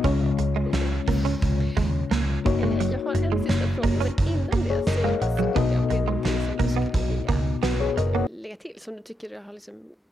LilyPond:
<<
  \new Staff \with { instrumentName = "FM electric piano" } { \time 4/4 \key ges \major \tempo 4 = 87 << { r1 | r2 r8. <aes' des''>16 <bes' ees''>16 <bes' f''>16 <des'' ges''>16 <aes' des''>16~ | <aes' des''>16 r2 r8. <ges' ces''>16 <aes' des''>16 <bes' ees''>16 <des'' ges''>16 | } \\ { <des aes des' f' des''>4. r2 <bes ees' ges' des''>8~ | <bes ees' ges' des''>4 r2. | <ces ces' ees' ges' ees''>4. r2 r8 | } >> }
  \new Staff \with { instrumentName = "Clean electric guitar" } { \time 4/4 \key ges \major des'16 r8 aes16 r8 bes16 des'16 r8 aes16 r16 bes16 r8 aes16 | ges16 r8 aes16 r8 bes16 des'16 r8 bes16 r8 aes16 r16 ges16 | ces'16 r8 aes16 r8 bes16 ces'16 r8 bes16 r16 ces'16 r8 bes16 | }
  \new Staff \with { instrumentName = "Picked electric bass" } { \clef bass \time 4/4 \key ges \major des,8 des,8 des,8 des,8 des,8 ees,8 des,8 ges,,8~ | ges,,8 ges,,8 ges,,8 ges,,8 ges,,8 ges,,8 ges,,8 bes,,8 | ces,8 ces,8 ces,8 ces,8 ces,8 des,8 ces,8 ges,,8 | }
  \new DrumStaff \with { instrumentName = "Drums" } \drummode { \time 4/4 <hh bd>8 hh8 <hh sn>8 <hh bd>16 hh16 <hh bd>8 <hh bd>8 <hh sn>8 <hh bd>8 | hh8 hh8 <hh sn>8 <hh bd>16 hh16 <hh bd>8 <hh bd>8 <hh sn>8 hh8 | <hh bd>8 hh8 <hh sn>8 <hh bd>8 <hh bd>8 <hh bd>8 <hh sn>8 hh8 | }
>>